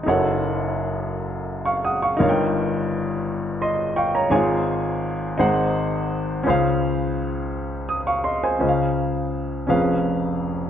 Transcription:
\new Staff \with { instrumentName = "Grand piano" } { \time 6/8 \key des \major \tempo 4. = 56 << { r2 r16 <f'' des'''>16 <ges'' ees'''>16 <f'' des'''>16~ | <f'' des'''>16 r4. r16 <ees'' c'''>8 <f'' g'' des'''>16 <des'' bes''>16~ | <des'' bes''>16 r2 r8. | r2 ees'''16 <f'' des'''>16 <ees'' c'''>16 <c'' aes''>16~ |
<c'' aes''>16 r2 r8. | } \\ { <ges,, ges, ees' aes' a' des'' ges''>2. | <g,, g, ees' bes' des'' f'' g''>2. | <aes,, aes, ees' f' aes' des'' aes''>4. <aes,, aes, ees' aes' c'' ges''>4. | <des, des des' aes' c'' f''>2. |
<des, des des' aes' c'' ees'' f''>4. <f,, f, des' aes' ces'' f''>4. | } >> }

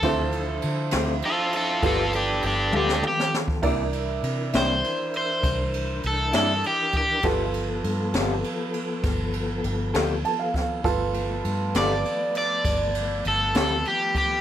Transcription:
<<
  \new Staff \with { instrumentName = "Grand piano" } { \time 12/8 \key g \mixolydian \tempo 4. = 67 << { r1. | r1. | r1 r4 a''16 f''16 f''8 | r1. | } \\ { <e' f' c''>2. <f' a' b'>2. | <e' bes' d''>1. | <f' a' b'>1. | <f' a' b'>1. | } >> }
  \new Staff \with { instrumentName = "Overdriven electric guitar" } { \time 12/8 \key g \mixolydian a'4. r8 <f' a'>8 <f' a'>8 <f' a'>8 <d' g'>8 <d' g'>8 <d' g'>8 g'8 r8 | r4. c''4 c''4. a'8 a'8 g'8 g'8 | r1. | r4. d''4 d''4. a'8 a'8 g'8 g'8 | }
  \new Staff \with { instrumentName = "Clean electric guitar" } { \time 12/8 \key g \mixolydian <d a c' f'>8 r4 <d a c' f'>8 r4 <g b f' a'>8 r4 <g b f' a'>8 r4 | <c bes d' e'>8 r4 <c bes d' e'>8 r2 r8 <c bes d' e'>8 r4 | <g b f' a'>8 r4 <g b f' a'>8 r2 r8 <g b f' a'>8 r4 | r4. <g b f' a'>8 r2 r8 <g b f' a'>8 r4 | }
  \new Staff \with { instrumentName = "Tonewheel organ" } { \time 12/8 \key g \mixolydian <f d' c''>2. <f b a'>2. | <e d' bes'>1. | <f b a'>1. | <f a b>1. | }
  \new Staff \with { instrumentName = "Fingered electric bass" } { \clef bass \time 12/8 \key g \mixolydian d,4 d8 d,8 r4 g,,4 g,,8 d,8 r4 | c,4 c8 c,8 r4 c,4 c,8 g,8 r4 | g,,4 g,8 g,,8 r4 g,,4 g,,8 d,8 r4 | g,,4 g,8 g,,8 r4 g,,4 g,,8 d,8 r4 | }
  \new DrumStaff \with { instrumentName = "Drums" } \drummode { \time 12/8 <bd cymr>8 cymr8 cymr8 <cymr sn>8 cymr8 cymr8 <bd cymr>8 cymr8 cymr8 tommh16 sn16 toml16 sn16 sn16 bd16 | <bd cymr>8 cymr8 cymr8 <cymr sn>8 cymr8 cymr8 <bd cymr>8 cymr8 cymr8 <cymr sn>8 cymr8 <bd cymr>8 | <bd cymr>8 cymr8 cymr8 <cymr sn>8 cymr8 cymr8 <bd cymr>8 cymr8 cymr8 <cymr sn>8 cymr8 <bd cymr sn>8 | <bd cymr>8 cymr8 cymr8 <cymr sn>8 cymr8 cymr8 <bd cymr>8 cymr8 cymr8 <cymr sn>8 cymr8 <bd cymr>8 | }
>>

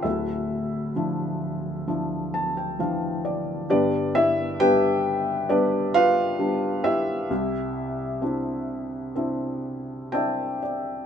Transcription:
<<
  \new Staff \with { instrumentName = "Felt piano" } { \time 4/4 \key c \mixolydian \tempo 4 = 66 << { r2 r8 a''16 g''16 f''8 d''8 | r1 | r2. a''8 d''8 | } \\ { <e' a' e''>4 r2. | <d' g' b' d''>8 <e' e''>8 <g' b' g''>4 <d' g' b' d''>8 <f' b' f''>4 <e' g' e''>8~ | <e' g' e''>2. <d'' e'' g''>4 | } >> }
  \new Staff \with { instrumentName = "Felt piano" } { \time 4/4 \key c \mixolydian <d,, d,>4 <f d' e'>4 <f d' e'>4 <e f d'>4 | <g,, g,>4 <g b d'>4 <g b>4 <g b d'>4 | <c, c>4 <c' d' e'>4 <c' d' e'>4 <c' d' e'>4 | }
>>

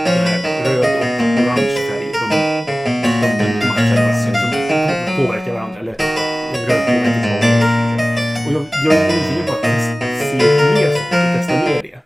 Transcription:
<<
  \new Staff \with { instrumentName = "Harpsichord" } { \time 4/4 \key fis \major \tempo 4 = 81 << { cis''16 b'8 cis''16 dis''4 cis''16 b'8 ais'16 b'4 | cis''16 dis''8 eis''16 cis''16 dis''8 eis''16 fis''8 r4. | \key ees \minor ees''16 ces''8 des''16 ees''4 d''16 bes'8 ees''16 d''16 ges''8 f''16 | ees''16 ces''8 des''16 ees''4 ces''16 bes'16 d''16 ces''16 bes'4 | } \\ { cis'1 | fis'1 | ges'2 d'2 | ees'2 f'2 | } >> }
  \new Staff \with { instrumentName = "Harpsichord" } { \clef bass \time 4/4 \key fis \major eis8 dis8 cis16 b,16 ais,16 b,16 cis4 dis8 cis16 b,16 | ais,8 gis,8 ais,4 cis16 dis16 eis16 fis4~ fis16 | \key ees \minor ees4 des16 ces16 bes,16 aes,16 bes,2 | ges,4 bes,8 ces16 des16 d4 f8 ees16 d16 | }
>>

